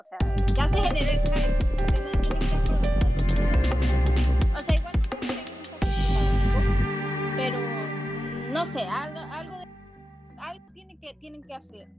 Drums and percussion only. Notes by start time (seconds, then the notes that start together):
0.20 kick, closed hi-hat
0.38 closed hi-hat
0.48 open hi-hat
0.56 closed hi-hat
0.73 kick
0.83 snare, open hi-hat
0.90 snare, closed hi-hat
1.01 snare
1.08 open hi-hat
1.26 closed hi-hat
1.36 snare
1.43 closed hi-hat
1.61 kick, closed hi-hat
1.78 closed hi-hat
1.88 kick, open hi-hat
1.96 closed hi-hat
2.13 kick
2.24 open hi-hat
2.31 snare, closed hi-hat
2.41 snare
2.48 open hi-hat
2.66 closed hi-hat
2.84 open hi-hat
3.01 kick, closed hi-hat
3.19 closed hi-hat
3.29 open hi-hat
3.36 closed hi-hat
3.54 kick
3.64 snare, open hi-hat
3.72 snare, closed hi-hat
3.82 snare
3.89 open hi-hat
4.07 closed hi-hat
4.16 snare
4.24 closed hi-hat
4.42 kick, closed hi-hat
4.59 closed hi-hat
4.69 kick, open hi-hat
4.77 closed hi-hat
4.94 kick
5.04 open hi-hat
5.12 snare, closed hi-hat
5.22 snare
5.29 snare, open hi-hat
5.47 closed hi-hat
5.64 open hi-hat
5.82 kick, crash